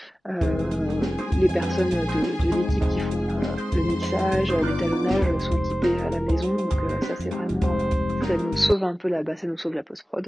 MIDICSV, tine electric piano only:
0, 0, Header, 1, 2, 480
1, 0, Start_track
1, 0, Key_signature, -4, "minor"
1, 0, Tempo, 600601
1, 331, Time_signature, 4, 2, 24, 8
1, 6970, End_track
2, 0, Start_track
2, 0, Title_t, "Tine electric piano"
2, 0, Program_c, 0, 4
2, 326, Note_on_c, 0, 56, 71
2, 331, Note_on_c, 0, 60, 67
2, 334, Note_on_c, 0, 63, 72
2, 336, Note_on_c, 0, 68, 80
2, 469, Control_c, 0, 64, 127
2, 1122, Note_off_c, 0, 56, 0
2, 1125, Note_off_c, 0, 60, 0
2, 1127, Note_off_c, 0, 63, 0
2, 1128, Note_off_c, 0, 68, 0
2, 2008, Note_on_c, 0, 56, 76
2, 2010, Note_on_c, 0, 60, 66
2, 2013, Note_on_c, 0, 63, 70
2, 2014, Note_on_c, 0, 68, 86
2, 2213, Note_off_c, 0, 56, 0
2, 2214, Note_off_c, 0, 60, 0
2, 2215, Note_off_c, 0, 63, 0
2, 2216, Note_off_c, 0, 68, 0
2, 2243, Note_on_c, 0, 56, 74
2, 2245, Note_on_c, 0, 60, 75
2, 2246, Note_on_c, 0, 63, 68
2, 2250, Note_on_c, 0, 68, 86
2, 3042, Note_off_c, 0, 56, 0
2, 3042, Note_off_c, 0, 60, 0
2, 3043, Note_off_c, 0, 63, 0
2, 3045, Note_off_c, 0, 68, 0
2, 3685, Note_on_c, 0, 62, 68
2, 3686, Note_on_c, 0, 59, 76
2, 3690, Note_on_c, 0, 65, 82
2, 3691, Note_on_c, 0, 63, 69
2, 3700, Control_c, 0, 64, 0
2, 3826, Control_c, 0, 64, 127
2, 3892, Note_off_c, 0, 59, 0
2, 3892, Note_off_c, 0, 62, 0
2, 3894, Note_off_c, 0, 63, 0
2, 3894, Note_off_c, 0, 65, 0
2, 3928, Note_on_c, 0, 59, 72
2, 3932, Note_on_c, 0, 62, 67
2, 3935, Note_on_c, 0, 63, 69
2, 3939, Note_on_c, 0, 65, 80
2, 4133, Note_off_c, 0, 59, 0
2, 4135, Note_off_c, 0, 62, 0
2, 4136, Note_off_c, 0, 63, 0
2, 4138, Note_off_c, 0, 65, 0
2, 4166, Note_on_c, 0, 56, 65
2, 4167, Note_on_c, 0, 60, 57
2, 4173, Note_on_c, 0, 63, 58
2, 4175, Note_on_c, 0, 67, 67
2, 4184, Control_c, 0, 64, 0
2, 4313, Control_c, 0, 64, 127
2, 4963, Note_off_c, 0, 56, 0
2, 4963, Note_off_c, 0, 60, 0
2, 4966, Note_off_c, 0, 63, 0
2, 4967, Note_off_c, 0, 67, 0
2, 5844, Note_on_c, 0, 56, 82
2, 5844, Note_on_c, 0, 60, 71
2, 5846, Note_on_c, 0, 63, 68
2, 5851, Note_on_c, 0, 67, 81
2, 6051, Note_off_c, 0, 56, 0
2, 6051, Note_off_c, 0, 60, 0
2, 6052, Note_off_c, 0, 63, 0
2, 6054, Note_off_c, 0, 67, 0
2, 6092, Note_on_c, 0, 55, 51
2, 6094, Note_on_c, 0, 60, 58
2, 6095, Note_on_c, 0, 63, 60
2, 6098, Note_on_c, 0, 67, 69
2, 6143, Note_on_c, 0, 56, 65
2, 6152, Note_off_c, 0, 55, 0
2, 6886, Note_off_c, 0, 60, 0
2, 6887, Note_off_c, 0, 63, 0
2, 6888, Note_off_c, 0, 67, 0
2, 6910, Note_off_c, 0, 56, 0
2, 6970, End_track
0, 0, End_of_file